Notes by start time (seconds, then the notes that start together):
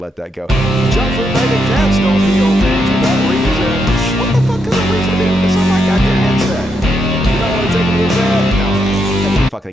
0.50 C1 C2 C3, kick, open hi-hat
0.92 F1 F2 F3, kick
1.34 C1 C2 C3, snare, open hi-hat
1.76 G1 G2 G3, kick
2.19 open hi-hat
2.61 C1 C2 C3, kick
3.03 snare, open hi-hat
3.45 D#1 D#2 D#3, kick
3.87 A#1 A#2 A#3, kick, open hi-hat
4.30 C1 C2
4.71 F#1 F#2 F#3, snare, open hi-hat
5.56 open hi-hat
5.97 C1 C2 C3, kick
6.40 C1 C2, snare, open hi-hat
6.82 D#1 D#2 D#3, kick
7.24 C1 C2 C3, kick, open hi-hat
7.66 F1 F2 F3
8.09 C1 C2 C3, snare, open hi-hat
8.51 G1 G2 G3, kick
8.74 snare
8.93 open hi-hat
9.36 C1 C2 C3, kick